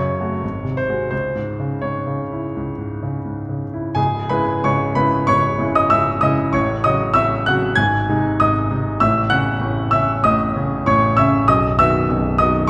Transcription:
0.00 0.40 F#2 soft
0.00 0.33 C#3 soft
0.00 0.75 C#5 medium
0.20 0.40 A3 soft
0.20 0.41 F#4 soft
0.43 1.09 G#1 soft
0.64 1.01 C3 soft
0.77 1.09 C5 medium
0.89 1.10 G#3 soft
0.89 1.10 F#4 soft
1.11 2.52 C#2 soft
1.11 1.83 C5 medium
1.35 1.74 G#2 soft
1.59 1.98 C#3 soft
1.82 2.22 G#2 soft
1.82 3.61 C#5 medium
2.07 2.46 C#3 soft
2.32 2.70 E4 soft
2.56 3.93 C#2 soft
2.78 3.16 G#2 soft
3.03 3.41 C#3 soft
3.26 3.64 G#2 soft
3.49 3.87 C#3 soft
3.73 3.97 E4 soft
3.95 4.29 C#1 soft
3.95 4.29 C#2 medium
3.95 4.27 G#4 medium
3.95 4.29 G#5 medium
4.29 4.60 C#3 soft
4.29 4.60 G#3 soft
4.29 4.61 E4 soft
4.29 4.61 B4 medium
4.29 4.63 B5 medium
4.64 4.95 C#1 soft
4.64 4.95 C#2 soft
4.64 4.94 C#5 soft
4.64 4.96 C#6 medium
4.95 5.24 C#3 soft
4.95 5.25 G#3 soft
4.95 5.25 E4 soft
4.95 5.26 B4 medium
4.95 5.27 B5 medium
5.27 5.59 C#1 soft
5.27 5.59 C#2 soft
5.27 5.72 C#5 medium
5.27 5.75 C#6 medium
5.58 5.87 C#3 soft
5.58 5.88 G#3 soft
5.58 5.88 E4 soft
5.75 5.90 D#5 medium
5.75 5.91 D#6 medium
5.90 6.21 C#1 soft
5.90 6.21 C#2 soft
5.90 6.20 E5 medium
5.90 6.22 E6 medium
6.21 6.50 C#3 soft
6.21 6.50 G#3 soft
6.21 6.51 E4 soft
6.21 6.52 D#5 medium
6.21 6.53 D#6 medium
6.53 6.83 A1 medium
6.53 6.83 A2 soft
6.53 6.82 C#5 medium
6.53 6.84 C#6 medium
6.84 7.12 C#3 soft
6.84 7.13 F#3 soft
6.84 7.13 F#4 soft
6.84 7.13 D#5 medium
6.84 7.15 D#6 medium
7.14 7.45 A1 soft
7.14 7.45 A2 soft
7.14 7.44 E5 medium
7.14 7.45 E6 medium
7.46 7.75 C#3 soft
7.46 7.75 F#3 soft
7.46 7.75 F#4 soft
7.46 7.76 F#5 medium
7.46 7.77 F#6 medium
7.75 8.07 G#1 medium
7.75 8.07 G#2 soft
7.75 8.35 G#5 medium
7.75 8.39 G#6 medium
8.09 8.37 C3 soft
8.09 8.37 G#3 soft
8.09 8.37 D#4 soft
8.40 8.70 G#1 soft
8.40 8.70 G#2 soft
8.40 8.98 D#5 medium
8.40 9.01 D#6 medium
8.71 8.98 C3 soft
8.71 8.98 G#3 soft
8.71 8.98 D#4 soft
9.00 9.30 A1 soft
9.00 9.31 A2 soft
9.00 9.30 E5 medium
9.00 9.31 E6 medium
9.30 9.58 C#3 soft
9.30 9.59 C#4 soft
9.30 9.88 F#5 medium
9.30 9.92 F#6 medium
9.61 9.91 A1 soft
9.61 9.91 A2 medium
9.91 10.21 C#3 soft
9.91 10.21 C#4 soft
9.91 10.22 E5 medium
9.91 10.23 E6 medium
10.24 10.55 A1 soft
10.24 10.55 A2 soft
10.24 10.83 D#5 medium
10.24 10.86 D#6 medium
10.56 10.83 C#3 soft
10.56 10.84 C#4 soft
10.86 11.16 A1 soft
10.86 11.16 A2 soft
10.86 11.15 C#5 medium
10.86 11.17 C#6 medium
11.17 11.45 C#3 soft
11.17 11.45 C#4 soft
11.17 11.46 E5 medium
11.17 11.47 E6 medium
11.43 11.75 B0 soft
11.48 11.78 B1 medium
11.48 11.77 D#5 medium
11.48 11.79 D#6 medium
11.79 12.06 D#3 soft
11.79 12.06 B3 soft
11.79 12.07 F#4 soft
11.79 12.35 E5 medium
11.79 12.39 E6 medium
12.09 12.38 B0 medium
12.09 12.38 B1 medium
12.38 12.65 D#3 soft
12.38 12.66 B3 soft
12.38 12.66 F#4 soft
12.38 12.66 D#5 medium
12.38 12.68 D#6 medium

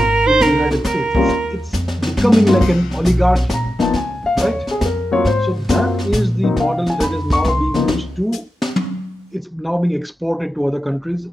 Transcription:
0.00 0.40 G#1 medium
0.00 0.28 A#4 loud
0.27 0.43 C5 loud
0.40 0.84 C2 medium
0.40 0.71 A#4 loud
0.40 kick soft
0.40 snare medium
0.40 hi-hat pedal medium
0.71 0.88 F#4 medium
0.71 snare soft
0.85 1.28 C#2 loud
0.85 1.60 A#4 medium
0.85 kick soft
0.85 snare medium
0.85 hi-hat pedal medium
1.15 1.28 G3 medium
1.15 1.28 A#3 medium
1.15 1.28 C4 medium
1.15 1.28 C#4 medium
1.15 1.28 F4 medium
1.15 kick medium
1.29 1.72 D#2 medium
1.29 brush sweep medium
1.29 kick soft
1.29 snare soft
1.73 2.16 F2 medium
1.73 snare soft
1.73 hi-hat pedal medium
1.88 snare medium
2.02 snare medium
2.17 2.60 G2 medium
2.17 snare medium
2.32 snare medium
2.47 2.60 G#2 medium
2.47 2.60 F#3 medium
2.47 2.60 A#3 medium
2.47 2.61 C4 medium
2.47 2.60 D#4 medium
2.47 2.61 F4 medium
2.47 snare medium
2.61 3.04 C2 medium
2.61 brush sweep soft
2.61 kick medium
2.61 snare soft
2.61 crash medium
2.91 snare soft
3.05 3.48 B1 medium
3.05 kick soft
3.05 snare medium
3.05 hi-hat pedal medium
3.35 snare soft
3.49 3.66 A#1 medium
3.49 kick soft
3.49 snare medium
3.49 hi-hat pedal medium
3.54 3.81 A#5 medium
3.64 3.78 G#1 medium
3.79 3.92 F#1 medium
3.79 3.92 F3 medium
3.79 3.92 A#3 medium
3.79 3.92 B3 medium
3.79 3.92 D#4 medium
3.79 3.95 A5 medium
3.79 snare soft
3.93 4.21 C#2 medium
3.93 4.24 G#5 medium
3.93 brush sweep soft
3.93 kick soft
3.93 snare soft
4.23 4.38 F5 medium
4.23 muted upright bass stroke soft
4.37 4.65 D#2 medium
4.37 kick soft
4.37 snare medium
4.37 hi-hat pedal medium
4.41 4.68 C#5 medium
4.67 4.83 G#4 medium
4.67 muted upright bass stroke soft
4.67 snare soft
4.81 5.24 F2 medium
4.81 kick soft
4.81 snare medium
4.81 hi-hat pedal medium
4.85 5.12 A#4 medium
5.11 5.24 F#3 medium
5.11 5.24 A#3 medium
5.11 5.24 C4 medium
5.11 5.25 F4 medium
5.11 5.26 C#5 medium
5.25 5.68 G#2 medium
5.25 5.45 C5 medium
5.25 brush sweep medium
5.25 kick soft
5.25 snare soft
5.69 6.12 F#2 medium
5.69 5.96 F#3 medium
5.69 5.96 A#3 medium
5.69 5.97 C4 medium
5.69 5.97 F4 medium
5.69 kick soft
5.69 snare medium
5.69 hi-hat pedal medium
5.99 snare soft
6.12 6.55 A#2 medium
6.12 kick soft
6.12 snare medium
6.12 hi-hat pedal medium
6.43 6.56 F#3 medium
6.43 6.56 A#3 medium
6.43 6.56 C4 medium
6.43 6.56 D#4 medium
6.57 6.85 C3 medium
6.57 6.88 F5 medium
6.57 brush sweep soft
6.57 kick soft
6.57 snare soft
6.86 7.02 G#5 medium
6.86 muted upright bass stroke soft
6.86 snare soft
7.00 7.43 F2 medium
7.00 7.31 B5 medium
7.00 kick soft
7.00 snare medium
7.00 hi-hat pedal medium
7.30 7.46 C#6 medium
7.30 kick medium
7.30 snare soft
7.44 7.72 C2 medium
7.44 7.81 C6 medium
7.44 kick soft
7.44 snare soft
7.74 7.88 F3 medium
7.74 7.88 A#3 medium
7.74 7.88 B3 medium
7.74 7.88 D#4 medium
7.74 muted upright bass stroke soft
7.74 snare soft
7.88 8.17 C#2 medium
7.88 snare loud
8.32 hi-hat pedal medium
8.62 snare medium
8.76 high tom medium

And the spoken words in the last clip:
in the United States. It's, it's becoming like an oligarchy, right? So that is the model that is now being used to, it's now being exported to other countries.